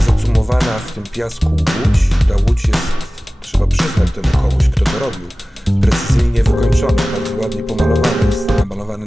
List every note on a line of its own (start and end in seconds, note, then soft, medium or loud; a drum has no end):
0.08 0.43 G#1 loud
0.08 kick loud
0.08 closed hi-hat medium
0.25 closed hi-hat medium
0.35 kick medium
0.35 closed hi-hat medium
0.52 kick medium
0.52 closed hi-hat medium
0.61 snare loud
0.61 clap medium
0.61 closed hi-hat medium
0.78 closed hi-hat soft
0.88 closed hi-hat medium
1.05 closed hi-hat medium
1.14 closed hi-hat medium
1.31 closed hi-hat medium
1.41 1.63 D#2 medium
1.41 closed hi-hat medium
1.58 closed hi-hat medium
1.68 snare loud
1.68 clap medium
1.68 closed hi-hat medium
1.85 1.93 G#2 medium
1.85 kick medium
1.85 closed hi-hat soft
1.94 2.50 F1 medium
1.94 kick medium
1.94 closed hi-hat medium
2.11 snare medium
2.11 closed hi-hat medium
2.21 kick loud
2.21 closed hi-hat medium
2.38 closed hi-hat medium
2.48 kick medium
2.48 closed hi-hat medium
2.64 kick medium
2.64 closed hi-hat medium
2.74 snare loud
2.74 clap loud
2.74 closed hi-hat medium
2.91 closed hi-hat medium
3.01 closed hi-hat medium
3.18 closed hi-hat medium
3.27 closed hi-hat medium
3.44 closed hi-hat medium
3.54 3.75 F1 medium
3.54 closed hi-hat medium
3.71 closed hi-hat soft
3.80 snare loud
3.80 clap loud
3.80 closed hi-hat medium
3.97 4.05 F2 loud
3.97 kick medium
3.97 closed hi-hat soft
4.07 closed hi-hat medium
4.24 4.32 B1 medium
4.24 snare medium
4.24 closed hi-hat soft
4.34 4.68 C2 loud
4.34 kick loud
4.34 closed hi-hat medium
4.51 closed hi-hat medium
4.60 kick loud
4.60 closed hi-hat medium
4.77 kick loud
4.77 closed hi-hat medium
4.87 snare loud
4.87 clap loud
4.87 closed hi-hat medium
5.04 closed hi-hat soft
5.13 closed hi-hat medium
5.30 closed hi-hat medium
5.40 closed hi-hat medium
5.56 closed hi-hat medium
5.66 5.88 G2 medium
5.66 closed hi-hat medium
5.83 kick medium
5.83 closed hi-hat soft
5.92 snare loud
5.92 clap loud
5.92 closed hi-hat medium
6.10 6.17 C3 medium
6.10 kick medium
6.10 closed hi-hat soft
6.19 kick loud
6.19 closed hi-hat medium
6.36 6.44 G1 medium
6.36 closed hi-hat medium
6.46 6.80 G#1 medium
6.46 7.18 A#3 medium
6.46 7.18 G4 medium
6.46 7.18 G#4 medium
6.46 6.55 A#4 medium
6.46 kick loud
6.46 closed hi-hat medium
6.53 7.22 C5 medium
6.63 closed hi-hat medium
6.73 kick loud
6.73 closed hi-hat medium
6.89 kick loud
6.89 closed hi-hat medium
6.99 snare loud
6.99 clap medium
6.99 closed hi-hat medium
7.16 closed hi-hat medium
7.25 clap medium
7.25 closed hi-hat medium
7.43 closed hi-hat medium
7.52 closed hi-hat medium
7.69 closed hi-hat medium
7.78 8.00 D#2 loud
7.78 8.24 A#3 medium
7.78 8.25 G4 medium
7.78 8.25 G#4 medium
7.78 8.25 C5 medium
7.78 closed hi-hat medium
7.96 closed hi-hat soft
8.05 snare loud
8.05 clap loud
8.05 clap medium
8.05 closed hi-hat medium
8.22 8.30 G#2 medium
8.22 kick medium
8.22 closed hi-hat soft
8.32 closed hi-hat medium
8.48 8.56 G1 medium
8.48 8.65 A#3 medium
8.48 8.65 G4 medium
8.48 8.65 G#4 medium
8.48 8.65 C5 medium
8.48 snare medium
8.48 closed hi-hat medium
8.58 8.65 G#1 loud
8.58 kick loud
8.58 closed hi-hat medium